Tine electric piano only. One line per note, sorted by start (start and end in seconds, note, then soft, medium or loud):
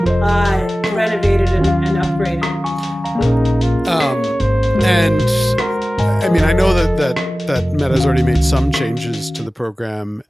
0.00 1.57 F3 medium
0.00 1.58 F4 medium
0.07 1.60 A4 medium
0.07 1.62 D#5 medium
1.58 3.15 D#3 medium
1.58 3.16 C#4 medium
1.64 3.18 F#3 medium
1.64 2.42 F5 medium
2.42 2.63 A#5 soft
2.42 2.63 D#6 medium
2.64 3.02 G#5 medium
2.64 3.02 C#6 medium
3.04 3.42 F5 soft
3.04 3.41 A#5 medium
3.15 4.72 A#3 medium
3.15 4.74 G#4 medium
3.22 4.78 C#4 medium
3.22 4.76 A#4 medium
4.75 6.31 G#3 medium
4.75 6.33 F#4 medium
4.81 5.57 A#4 medium
4.81 5.59 C5 medium
5.59 5.96 F#5 soft
5.59 5.95 C6 medium
5.99 6.20 D#5 medium
5.99 6.20 G#5 medium
6.22 6.59 A#4 medium
6.22 6.39 D#5 medium
6.31 7.88 F3 medium
6.31 7.90 F4 medium
6.38 6.44 F#4 medium
6.38 7.93 D#5 medium
6.45 7.95 A4 medium
7.90 9.47 D#3 medium
7.90 9.47 C#4 medium
7.97 9.47 F#4 medium
7.97 9.47 F5 medium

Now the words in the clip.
uh, renovated and, and upgraded. Um, and I mean, I know that that that Meta's already made some changes to the program,